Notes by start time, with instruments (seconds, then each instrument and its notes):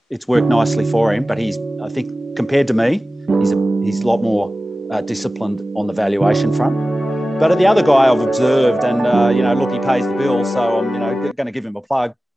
0.35 fm electric piano D3 D4 E4
0.39 fm electric piano F#4 C#5
3.28 fm electric piano G3 D4 F#4 A4
3.34 fm electric piano B4
6.21 fm electric piano D3 D4 E4 F#4, analog synth pad A3 D4 F#4 C#5
6.26 fm electric piano C5
6.32 fm electric piano C#5
8.27 fm electric piano A4 C#5
8.42 fm electric piano B4 D5
8.64 fm electric piano C#5 E5
8.79 fm electric piano D5 F#5
9.00 fm electric piano F#5 A5
9.13 fm electric piano G3 D4 F#4 A4, analog synth pad G3 F#4 B4
9.18 fm electric piano B4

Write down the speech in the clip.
It's worked nicely for him. But he's I think compared to me, he's a he's a lot more uh, disciplined on the valuation front. But the other guy I've observed, and uh, you know, look, he pays the bill, so I'm you know g- going to give him a plug.